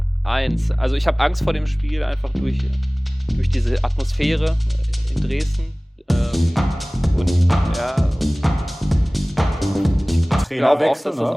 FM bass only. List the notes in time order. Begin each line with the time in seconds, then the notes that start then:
Already playing: F1
0.47 A1
1.41 G1
2.35 C2
3.29 F1
4.22 A1
5.16 G1
6.10 C2
6.33 E2
6.57 C2
6.94 F1
7.17 F2
7.27 F2
7.64 A1
7.98 A1
8.21 D2
8.44 A1
8.81 G1
9.15 G1
9.62 G2
9.75 G2
9.85 C2
10.08 E2
10.32 C2